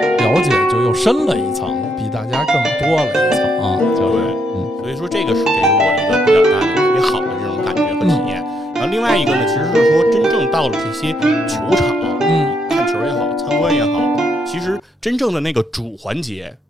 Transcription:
Already playing: D3 A3 C4 F#4
0.02 A#4
0.18 C4 F4
0.35 A3 F4
0.50 F#4
0.84 A2
1.18 C4
1.32 A3 C4
1.67 C4
1.83 D3 C4
2.18 C4
2.33 A3 A#5
2.48 F5
2.65 D5
2.82 A2 F5
2.98 D5
3.14 F#4 C5
3.30 A3 C4 D5
3.63 F#4
3.78 C3 E3 A#3 C4 E4
4.12 A#3
4.28 E3
4.79 G2
5.11 E4
5.27 E3 A#3
5.46 A5
5.61 E4 G5
5.77 G2 D4 E5
5.97 D5
6.09 B3 B4
6.26 D3 A4
6.44 G4
6.61 E4
6.75 D3 C4 F#4
7.09 C4
7.26 E3
7.58 F#3
7.75 G2 D4
8.08 B3
8.24 D3
8.74 G2 F4
9.07 D4 F4
9.22 A2
9.27 G4
9.56 B2
9.72 C3 E3 A#3 C4 E4 A#4
10.06 A#3
10.21 E3 G4
10.70 G2 E4
11.04 C4
11.19 A#2 E4
11.51 A2
11.69 G2 D4 F4
12.02 B3
12.20 D3 G4
12.69 G2 F4
13.00 D4
13.15 D3 B3
13.48 D4 F4
13.62 G2 D4
13.70 D4
13.98 B3
14.14 D3 F4
14.63 G2

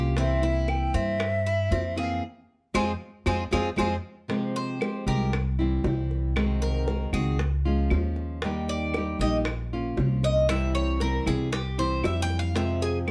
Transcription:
Already playing: C2 A#3 C#4 F4 G4
0.16 C3 E3 A#3 C4 E4 E5, high bongo
0.42 E3 A#3 C4 E4, high bongo
0.68 G5, high bongo, claves
0.94 G2 C4 E5, high bongo
1.19 muted nylon-string guitar stroke, high bongo, claves
1.46 E4
1.69 F2 E3 A#3 C4 E4, high bongo, low bongo
1.96 E3 A#3 C4 E4 G#4 F5, high bongo
2.74 F2 F3 G#3 C4 F4 G#4 G#5, low bongo, claves
3.26 F2 F3 G#3 C4 F4 G#4 G#5, low bongo, claves
3.51 F2 F3 G#3 C4 F4 G#4 G#5, low bongo, claves
3.76 F2 F3 G#3 C4 F4 G#4 G#5, low bongo, claves
4.28 C3 F3 G#3 C4 G4, high bongo
4.56 C5, high bongo
4.80 F3 G#3 C4 G4, high bongo, claves
5.07 C2 F3 G#3 C4 G4 A#4, high bongo
5.33 muted nylon-string guitar stroke, high bongo, claves
5.59 E3 G3 C4 E4
5.84 C2 E3 G3 C4 E4, high bongo, low bongo
6.11 high bongo
6.36 C3 D#3 G#3 C4 F#4, high bongo, claves
6.62 A#4, high bongo
6.87 D#3 G#3 C4 F#4, high bongo
7.13 C#2 D#3 G#3 C4 F#4 G#4, high bongo, claves
7.39 muted nylon-string guitar stroke, high bongo
7.65 F3 G#3 C#4 F4
7.90 D#2 F3 G#3 C#4 F4, high bongo, low bongo, claves
8.16 high bongo
8.42 D#3 G3 A#3 D#4 G4, high bongo
8.68 D5, high bongo
8.94 G3 A#3 D#4, high bongo, claves
8.98 G4
9.19 A#1 A#3 D#4 G4 D#5, high bongo
9.24 G3
9.45 muted nylon-string guitar stroke, high bongo, claves
9.73 A#3 C#4 F4
9.97 C2 F3 A#3 C#4 F4, high bongo, low bongo
10.23 D#5, high bongo
10.48 C3 E3 G3 C4 E4 E5, high bongo, claves
10.75 C#5, high bongo
11.00 E3 G3 C4 E4 A#4, high bongo
11.26 C2 E3 G3 C4 E4 G#4, high bongo, claves
11.52 G4, muted nylon-string guitar stroke, high bongo
11.78 E3 G3 C4 E4 C5
12.03 F2 E3 G3 C4 E4 E5, high bongo, low bongo, claves
12.22 G5
12.30 high bongo
12.39 F5
12.54 C3 F3 G#3 C4 F4 E5, high bongo
12.82 G#4, high bongo
13.07 F3 G#3, claves

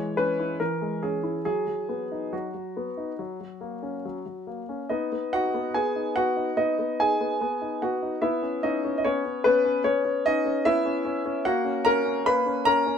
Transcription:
Already playing: E3 G#3 C#5
0.17 C#4 B4
0.39 E4
0.60 E3 A#4
0.81 G#3
1.03 C#4 G#4
1.23 E4
1.45 F#3 G#4
1.68 F#3
1.89 B3
2.12 D#4
2.33 F#3 F#4
2.54 F#3
2.77 B3
2.97 D#4
3.19 F#3
3.41 F#3
3.61 A#3
3.83 C#4
4.05 F#3
4.26 F#3
4.47 A#3
4.69 C#4
4.89 B3 D#4 D#5
5.12 B3
5.33 D#4 F#4 F#5
5.54 B3
5.74 B3 G#4 G#5
5.96 D#4
6.16 B3 F#4 F#5
6.36 D#4
6.57 B3 D#4 D#5
6.79 B3
7.00 D#4 G#4 G#5
7.21 B3
7.41 B3
7.62 D#4
7.82 B3 F#4 F#5
8.02 D#4
8.22 B3 E4 E5
8.42 C#4
8.63 C#4 D#4 D#5
8.84 C#4
8.98 D#5
9.05 B3 C#4 C#5
9.44 B3 C#4 B4
9.65 C#4
9.84 B3 C#4 C#5
10.05 C#4
10.26 C#4 D#4 D#5
10.46 C#4
10.65 B3 E4 E5
10.85 C#4
11.05 C#4
11.25 C#4
11.45 A#3 F#4 F#5
11.65 C#4
11.85 C#4 A#4 A#5
12.05 C#4
12.26 A#3 B4 B5
12.46 C#4
12.65 C#4 A#4 A#5

